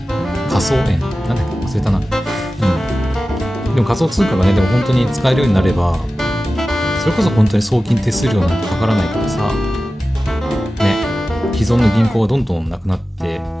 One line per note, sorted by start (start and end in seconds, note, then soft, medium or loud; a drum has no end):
0.09 0.18 A2 medium
0.09 0.25 E3 medium
0.09 0.26 C4 medium
0.09 kick soft
0.09 ride medium
0.18 0.26 G2 medium
0.24 0.34 E2 medium
0.24 0.33 F3 medium
0.24 0.35 D4 medium
0.33 0.59 G2 medium
0.33 0.47 G3 medium
0.33 0.49 D4 medium
0.33 kick soft
0.33 hi-hat pedal medium
0.33 ride medium
0.50 0.62 E3 medium
0.50 0.59 G3 medium
0.50 0.60 A3 medium
0.50 0.59 C4 medium
0.50 0.62 C4 medium
0.50 0.60 E4 medium
0.50 ride soft
0.60 0.71 E2 medium
0.60 0.86 C3 medium
0.60 0.86 A3 loud
0.60 kick soft
0.60 ride medium
0.70 0.77 C2 medium
0.75 0.85 A1 medium
0.75 kick medium
0.85 1.10 C2 medium
0.85 kick soft
0.85 hi-hat pedal medium
0.85 ride medium
1.00 1.13 A#2 medium
1.00 1.13 G3 medium
1.00 ride soft
1.10 1.35 A#1 medium
1.10 1.87 A2 medium
1.10 1.62 F3 medium
1.10 kick soft
1.10 ride medium
1.36 1.61 D2 medium
1.36 kick soft
1.36 hi-hat pedal medium
1.36 ride medium
1.51 1.61 G3 medium
1.51 1.61 A#3 medium
1.51 1.61 C#4 soft
1.51 1.61 E4 medium
1.51 ride soft
1.61 1.86 C2 medium
1.61 kick soft
1.61 ride medium
1.86 2.11 G#1 medium
1.86 kick soft
1.86 hi-hat pedal soft
1.86 ride medium
2.02 ride soft
2.11 2.37 A1 medium
2.11 2.18 E3 medium
2.11 2.19 C4 loud
2.11 kick soft
2.11 ride medium
2.26 2.50 F3 medium
2.26 2.50 D4 medium
2.26 snare medium
2.26 ride medium
2.37 2.63 G1 medium
2.37 hi-hat pedal medium
2.53 ride soft
2.62 2.88 A1 medium
2.62 2.78 E3 medium
2.62 2.78 C4 loud
2.62 kick soft
2.62 ride medium
2.77 3.14 C3 medium
2.77 3.14 A3 medium
2.88 3.13 C2 medium
2.88 3.02 G3 medium
2.88 3.03 A3 medium
2.88 3.03 C4 medium
2.88 3.03 E4 medium
2.88 kick soft
2.88 hi-hat pedal soft
2.88 ride medium
3.04 ride soft
3.14 3.39 E2 medium
3.14 3.28 D3 medium
3.14 3.28 A#3 medium
3.14 kick soft
3.14 ride medium
3.28 3.38 D3 medium
3.28 3.39 G3 medium
3.28 3.39 A#3 medium
3.28 3.39 D4 medium
3.28 3.39 E4 medium
3.28 kick medium
3.39 3.65 G2 medium
3.39 3.66 D3 medium
3.39 3.69 A3 medium
3.39 kick soft
3.39 hi-hat pedal medium
3.39 ride medium
3.55 3.64 G3 medium
3.55 3.64 A#3 medium
3.55 3.65 C#4 medium
3.55 3.65 E4 medium
3.55 ride soft
3.65 3.90 A2 medium
3.65 4.05 A#2 medium
3.65 4.07 G3 medium
3.65 kick soft
3.65 ride medium
3.90 4.15 A#2 medium
3.90 hi-hat pedal soft
4.06 snare medium
4.17 4.34 C2 medium
4.17 4.41 D2 medium
4.17 4.30 F3 medium
4.17 4.30 A3 medium
4.17 4.35 A3 loud
4.17 4.30 C4 medium
4.17 4.30 D4 medium
4.17 4.30 E4 medium
4.17 kick medium
4.17 crash medium
4.32 4.42 E2 medium
4.32 4.43 C4 medium
4.42 4.66 F2 medium
4.42 4.58 A2 medium
4.42 4.59 E4 medium
4.42 kick soft
4.42 hi-hat pedal medium
4.42 ride medium
4.57 4.82 F2 medium
4.57 4.66 F3 medium
4.57 4.66 A3 medium
4.57 4.66 C4 medium
4.57 4.66 D4 medium
4.57 4.84 D4 loud
4.57 4.66 E4 medium
4.57 kick medium
4.57 crash medium
4.66 4.91 D2 medium
4.82 5.09 F2 medium
4.82 5.08 C4 medium
4.92 5.17 A1 medium
4.92 kick soft
4.92 hi-hat pedal medium
4.92 ride medium
5.07 5.33 D2 medium
5.07 5.34 A#3 medium
5.07 snare soft
5.07 ride soft
5.17 5.26 C2 medium
5.17 kick soft
5.17 ride medium
5.26 5.34 A#1 medium
5.31 5.43 G1 medium
5.31 5.83 D#2 medium
5.31 5.41 G3 medium
5.31 5.41 A#3 medium
5.31 5.42 C4 medium
5.31 5.83 C4 medium
5.31 5.42 D4 medium
5.31 5.41 D#4 medium
5.31 ride soft
5.43 5.68 A#1 medium
5.43 kick soft
5.43 hi-hat pedal medium
5.43 ride medium
5.57 5.67 G3 medium
5.57 5.67 A3 medium
5.57 5.67 C4 medium
5.57 5.67 D#4 medium
5.57 5.68 F4 medium
5.57 kick medium
5.68 5.93 F1 medium
5.68 ride medium
5.93 6.18 A1 medium
5.93 kick soft
5.93 hi-hat pedal medium
5.93 ride medium
6.09 ride soft
6.18 6.44 A#1 medium
6.18 6.42 F2 medium
6.18 6.43 D4 loud
6.18 kick soft
6.18 ride medium
6.44 6.69 D2 medium
6.44 6.59 A3 medium
6.44 6.59 A#3 medium
6.44 6.59 C4 medium
6.44 6.59 D4 medium
6.44 6.59 F4 medium
6.44 kick soft
6.44 hi-hat pedal medium
6.44 ride medium
6.57 6.67 G2 medium
6.57 6.67 E4 loud
6.57 ride soft
6.68 6.95 E2 medium
6.68 7.21 F2 medium
6.68 7.22 D4 loud
6.68 kick soft
6.68 ride medium
6.95 7.20 F2 medium
6.95 kick soft
6.95 hi-hat pedal medium
6.95 ride medium
7.10 snare medium
7.10 ride soft
7.19 7.46 C2 medium
7.19 7.45 A2 medium
7.19 7.34 G3 medium
7.19 7.46 A3 medium
7.19 7.34 A3 medium
7.19 7.34 B3 medium
7.19 7.34 C4 soft
7.19 7.34 E4 medium
7.19 kick soft
7.19 ride medium
7.46 7.71 F#2 medium
7.46 kick soft
7.46 hi-hat pedal medium
7.46 ride medium
7.61 ride soft
7.71 7.97 G#2 medium
7.71 kick soft
7.71 ride medium
7.86 snare soft
7.97 8.22 F2 medium
7.97 kick soft
7.97 hi-hat pedal medium
7.97 ride medium
8.12 8.46 G3 medium
8.12 8.47 A3 medium
8.12 8.47 B3 medium
8.12 8.47 D4 medium
8.12 8.47 G4 medium
8.12 snare soft
8.12 ride soft
8.22 8.31 D2 medium
8.22 8.47 G2 medium
8.22 8.32 A3 medium
8.22 kick soft
8.22 ride medium
8.38 8.43 E2 medium
8.38 8.45 C#4 medium
8.48 8.72 F#2 medium
8.48 8.63 G2 medium
8.48 8.67 E4 medium
8.48 kick soft
8.48 hi-hat pedal medium
8.48 ride medium
8.62 8.88 F#2 medium
8.62 8.90 D4 medium
8.62 snare medium
8.62 ride medium
8.73 8.87 B1 medium
8.88 9.13 F#2 medium
8.88 9.15 D4 medium
8.88 muted upright bass stroke soft
8.98 9.23 A1 medium
8.98 kick soft
8.98 hi-hat pedal medium
8.98 ride medium
9.12 9.40 G2 medium
9.12 9.23 G3 medium
9.12 9.23 A#3 medium
9.12 9.23 D4 medium
9.12 9.39 E4 medium
9.12 9.24 E4 medium
9.12 9.24 G4 medium
9.12 ride soft
9.24 9.48 E1 medium
9.24 kick soft
9.24 ride medium
9.38 9.90 A#2 medium
9.38 9.89 G4 medium
9.38 ride medium
9.49 9.74 G1 medium
9.49 9.63 G3 medium
9.49 9.63 A#3 medium
9.49 9.63 D4 soft
9.49 9.63 E4 medium
9.49 9.63 G4 medium
9.49 kick soft
9.49 hi-hat pedal medium
9.49 ride medium
9.64 ride soft
9.74 9.99 D#2 medium
9.74 kick soft
9.74 ride medium
10.00 10.25 C2 loud
10.00 kick soft
10.00 hi-hat pedal medium
10.00 ride medium
10.15 snare soft
10.15 ride soft
10.25 10.39 C2 medium
10.25 10.50 D2 medium
10.25 10.40 A3 loud
10.25 kick soft
10.25 ride medium
10.41 10.65 E2 medium
10.41 10.64 C4 medium
10.50 10.76 E2 medium
10.50 10.64 A3 medium
10.50 10.64 C4 medium
10.50 10.64 D4 medium
10.50 10.64 E4 medium
10.50 10.64 F4 medium
10.50 kick soft
10.50 hi-hat pedal medium
10.50 ride medium
10.66 ride soft
10.76 10.90 G2 medium
10.76 11.05 A2 medium
10.76 11.06 E4 loud
10.76 kick soft
10.76 ride medium
10.92 muted upright bass stroke soft
10.92 snare soft
11.02 11.27 F2 medium
11.02 11.28 D4 loud
11.02 kick soft
11.02 hi-hat pedal medium
11.02 ride medium
11.27 11.51 D2 medium
11.27 11.52 E2 medium
11.27 11.52 A#3 medium
11.27 kick soft
11.27 ride medium
11.42 11.52 G3 medium
11.42 11.52 A#3 medium
11.42 11.52 D4 medium
11.42 11.52 E4 medium
11.42 11.52 G4 medium
11.52 11.77 D2 medium
11.52 kick soft
11.52 hi-hat pedal medium
11.52 ride medium
11.68 11.78 E2 medium
11.68 11.79 C4 medium
11.78 11.92 C2 medium
11.78 12.16 G2 medium
11.78 12.17 D4 medium
11.78 kick soft
11.78 ride medium
11.93 muted upright bass stroke soft
12.04 12.20 G2 medium
12.04 kick soft
12.04 hi-hat pedal medium
12.04 ride medium